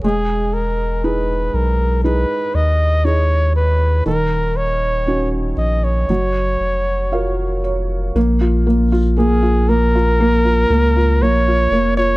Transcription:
<<
  \new Staff \with { instrumentName = "Flugelhorn" } { \time 4/4 \key ais \phrygian \tempo 4 = 59 gis'8 ais'8 b'8 ais'8 b'8 dis''8 cis''8 b'8 | ais'8 cis''8. r16 dis''16 cis''4.~ cis''16 r8 | r4 gis'8 ais'4. cis''8. cis''16 | }
  \new Staff \with { instrumentName = "Felt piano" } { \time 4/4 \key ais \phrygian << { r1 | r2. eis''8 cis''8 | r1 | } \\ { gis4 <dis' e' gis'>4 <dis' e' gis'>4 <dis' e' gis'>4 | dis4 <cis' dis' fis'>4 fis4 <eis' fis' ais'>4 | ais16 eis'16 ais16 eis'16 ais16 eis'16 ais16 eis'16 ais16 eis'16 ais16 eis'16 ais16 eis'16 ais16 eis'16 | } >> }
  \new Staff \with { instrumentName = "Sub bass" } { \clef bass \time 4/4 \key ais \phrygian e,,4. b,,8. r16 dis,4. | dis,,4. ais,,8 fis,,8 eis,,4. | ais,,2~ ais,,8 cis,8 ais,,8 eis,,8 | }
>>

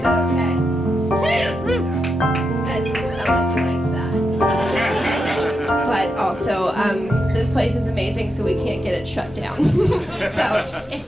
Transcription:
<<
  \new Staff \with { instrumentName = "Grand piano" } { \time 3/4 \key f \major \tempo 4 = 48 << { <f'' bes'' d''' f'''>4 <d'' g'' bes'' d'''>4 <g'' c''' e''' g'''>4 | <f'' bes'' d''' f'''>4 <d'' g'' bes'' d'''>4 <f'' bes'' d''' f'''>4 | f'''2. | } \\ { r2. | r2. | r4 <e' a' c''>2 | } >> }
  \new Staff \with { instrumentName = "Grand piano" } { \time 3/4 \key f \major f,16 c16 d16 a16 g'16 c''16 f,16 c16 d16 bes16 a'16 c''16 | f,16 c16 d16 a16 g'16 c''16 d'16 a'16 d'16 c''16 g'16 a16 | <f,, c,>2. | }
>>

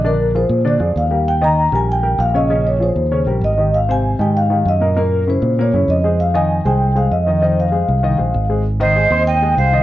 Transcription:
<<
  \new Staff \with { instrumentName = "Vibraphone" } { \time 4/4 \key f \minor \tempo 4 = 195 bes'4 c''4 d''4 f''4 | g''8 bes''4 aes''8 g''4 f''8 ees''8~ | ees''8 des''8 c''4. r8 ees''4 | f''8 aes''4 g''8 f''4 ees''4 |
bes'4 c''4 des''4 ees''4 | f''8 aes''4 g''4 f''8 ees''4 | c''8 f''2. r8 | \key aes \major r8 ees''4. g''4 f''4 | }
  \new Staff \with { instrumentName = "Flute" } { \time 4/4 \key f \minor r1 | r1 | r1 | r1 |
r1 | r1 | r1 | \key aes \major r8 c''4. ees''4 c''4 | }
  \new Staff \with { instrumentName = "Grand piano" } { \time 4/4 \key f \minor <d d' d''>4 <f f' aes'>4 <d d' d''>8 <f f' aes'>4 <g g' bes'>8~ | <g g' bes'>8 <ees ees' ees''>4 <g g' bes'>4 <g g' bes'>4 <des des' des''>8 | <des des' des''>4 <f f' aes'>4 <des des' des''>8 <g g' bes'>4 <ees ees' g'>8~ | <ees ees' g'>8 <c c' c''>4 <ees ees' g'>4 <ees ees' g'>4 <bes, bes bes'>8 |
<bes, bes bes'>4 <des des' fes'>4 <bes, bes bes'>8 <des des' fes'>4 <aes aes' c''>8~ | <aes aes' c''>8 <ees ees' ees''>4 <aes aes' c''>4 <aes aes' c''>4 <ees ees' ees''>8 | <ees ees' ees''>4 <aes aes' c''>4 <ees ees' ees''>8 <aes aes' c''>4 <aes aes' c''>8 | \key aes \major r8 <ees ees' ees''>8 <aes aes' aes''>8 <c' c'' c'''>4 <aes aes' aes''>4 <ees ees' ees''>8 | }
  \new Staff \with { instrumentName = "Fingered electric bass" } { \clef bass \time 4/4 \key f \minor bes,,4. bes,4 f,8 ees,4~ | ees,4. bes,,4. bes,,4~ | bes,,4. ees,4 bes,,8 aes,,4~ | aes,,4. aes,4. ges,4~ |
ges,4. bes,4 ges,8 f,4~ | f,4. c,4. f,4~ | f,4. c,4 bes,,8 aes,,4~ | \key aes \major aes,,4. ees,4. c,4 | }
>>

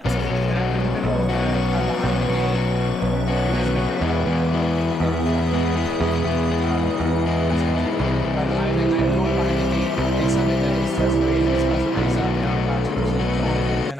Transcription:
<<
  \new Staff \with { instrumentName = "Ambient pad" } { \time 4/4 \key b \mixolydian \tempo 4 = 121 << { <b' cis'''>1~ | <b' cis'''>1 | <gis' dis'''>1~ | <gis' dis'''>1 |
<g' c'''>1~ | <g' c'''>1 | <a' b''>1 | } \\ { fis''1 | e''1 | e''1 | dis''1 |
e''1~ | e''1 | dis''1 | } >> }
  \new Staff \with { instrumentName = "Overdriven electric guitar" } { \time 4/4 \key b \mixolydian <b, fis b cis' fis'>8 <b cis' fis'>8 <fis b cis' fis'>4. <b cis' fis'>8 <fis b cis' fis'>8 <b cis' fis'>8 | <b, fis b cis' fis'>8 <b cis' fis'>8 <fis b cis' fis'>4. <b cis' fis'>8 <fis b cis' fis'>8 <b cis' fis'>8 | <e, b, e gis b e'>8 <e gis b e'>8 <e gis b e'>4. <e gis b e'>8 <e gis b e'>8 <e gis b e'>8 | <e, b, e gis b e'>8 <e gis b e'>8 <e gis b e'>4. <e gis b e'>8 <e gis b e'>8 <e gis b e'>8 |
<c e g c' e'>8 <g c' e'>8 <e g c' e'>4. <g c' e'>8 <e g c' e'>8 <g c' e'>8 | <c e g c' e'>8 <g c' e'>8 <e g c' e'>4. <g c' e'>8 <e g c' e'>8 <g c' e'>8 | <b, dis a b fis'>8 <a b fis'>8 <dis a b fis'>4. <a b fis'>8 <dis a b fis'>8 <a b fis'>8 | }
  \new Staff \with { instrumentName = "Twelve-string acoustic guitar" } { \time 4/4 \key b \mixolydian fis4 cis'8 fis8 b8 cis'8 b8 cis'8 | fis4 cis'8 fis8 b8 cis'8 b8 cis'8 | b4. b8 b4 b4 | b4. b8 b4 b8 dis'8 |
e4 e'8 e8 c'8 e'8 c'8 e'8 | e4 e'8 e8 c'8 e'8 c'8 e'8 | fis4 a8 fis8 fis8 a8 fis8 a8 | }
  \new Staff \with { instrumentName = "Clean electric guitar" } { \clef bass \time 4/4 \key b \mixolydian <b, fis b cis'>4 <b, fis b cis'>4 <b, fis b cis'>4 <b, fis b cis'>4 | <b, fis b cis'>4 <b, fis b cis'>4 <b, fis b cis'>4 <b, fis b cis'>4 | <e gis b>4 <e gis b>4 <e gis b>4 <e gis b>4 | <e gis b>4 <e gis b>4 <e gis b>4 <e gis b>4 |
<c g c' e'>4 <c g e'>4 <c g c' e'>4 <g c' e'>4 | <c g c' e'>4 <g c' e'>4 <c c' e'>4 <c g c' e'>4 | <b, fis a dis'>4 <fis a dis'>4 <b, fis a dis'>4 <b, fis a dis'>4 | }
  \new Staff \with { instrumentName = "Picked electric bass" } { \clef bass \time 4/4 \key b \mixolydian b,,8 b,,4. b,,2 | b,,8 b,,4. b,,2 | e,8 e,4. e,2 | e,8 e,4. e,2 |
c,8 c,4. c,2 | c,8 c,4. c,2 | b,,8 b,,4. b,,2 | }
>>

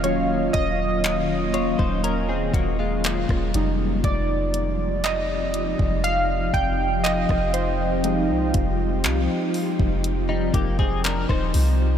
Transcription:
<<
  \new Staff \with { instrumentName = "Synth keys" } { \time 4/4 \key f \phrygian \tempo 4 = 60 << { des''8 ees''4 r2 r8 | d''4 ees''4 f''8 g''8 ees''8 c''8~ | c''4. r2 r8 | } \\ { <ges des' f'>4. r2 <g aes ees'>8 | r1 | <g aes ees'>1 | } >> }
  \new Staff \with { instrumentName = "Clean electric guitar" } { \time 4/4 \key f \phrygian r4. <f' des''>16 <ees' c''>16 <des' bes'>16 <c' aes'>16 <bes ges'>16 <aes f'>8. r8 | r1 | r2 r16 <g ees'>16 <bes g'>16 <c' aes'>16 <d' bes'>16 <ees' c''>8. | }
  \new Staff \with { instrumentName = "Ambient pad" } { \time 4/4 \key f \phrygian <ees ges bes des' f'>2.~ <ees ges bes des' f'>8 <f c' ees' f' g'>8~ | <f c' ees' f' g'>1~ | <f c' ees' f' g'>1 | }
  \new Staff \with { instrumentName = "808-style bass" } { \clef bass \time 4/4 \key f \phrygian ees,,8 ees,,4~ ees,,16 ees,,8. ees,,8. ees,,16 f,,8 | f,,4.~ f,,16 f,,8. f,,8. f,,8.~ | f,,16 c,16 f,,8 c,16 r8 f,,8. f,,8. ees,,16 c,8 | }
  \new DrumStaff \with { instrumentName = "Drums" } \drummode { \time 4/4 hh8 <hh bd>8 <hc hh>8 hh16 bd16 hh8 <hh bd>8 <hc hh>16 <bd ss>16 hh8 | <hh bd>8 hh8 <hc hh>8 hh16 bd16 hh8 <hh bd>8 <hc hh>16 <bd ss>16 hh8 | hh8 <hh bd>8 <hc hh>8 hho16 bd16 hh8 <hh bd>16 bd16 <hc hh>16 <bd ss>16 hho8 | }
>>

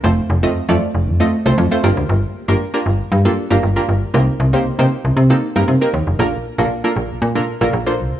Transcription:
<<
  \new Staff \with { instrumentName = "Synth pluck" } { \time 4/4 \key bes \major \tempo 4 = 117 <a c' f' a' c''>8 r16 <a c' f' a' ees''>8 <a c' f' a' d''>8. r16 <a c' f' a' ees''>8 <a c' f' a' c''>8 <a c' f' a' c''>16 <bes d' f' g' bes'>8~ | <bes d' f' g' bes'>8 r16 <bes d' f' g' bes'>8 <bes d' f' g' bes'>8. r16 <bes d' f' g' a'>8 <bes d' f' g' bes'>8 <bes d' f' g' bes'>8. | <bes c' ees' g' bes'>8 r16 <bes c' ees' g' c''>8 <bes c' ees' g' c''>8. r16 <bes c' ees' g' a'>8 <bes c' ees' g' bes'>8 <bes c' ees' g' bes'>8. | <bes d' f' a' bes'>8 r16 <bes d' f' a' bes'>8 <bes d' f' a' bes'>8. r16 <bes d' f' a' bes'>8 <bes d' f' a' bes'>8 <bes d' f' a' c''>8. | }
  \new Staff \with { instrumentName = "FM bass" } { \clef bass \time 4/4 \key bes \major f,,8 f,,8 f,16 f,16 r16 f,,16 f,8 r16 c,16 f,16 r16 g,,16 d,16 | g,,8 r16 g,,16 r8 g,,8 g,8 r16 g,,16 g,,8 g,,8 | c,8 c,8 c16 c16 r16 c,16 c8 r16 g,16 c16 r16 ees,16 f,,16 | bes,,8 r16 bes,,16 r8 bes,,8 bes,8 r16 bes,,16 bes,,8 c,8 | }
>>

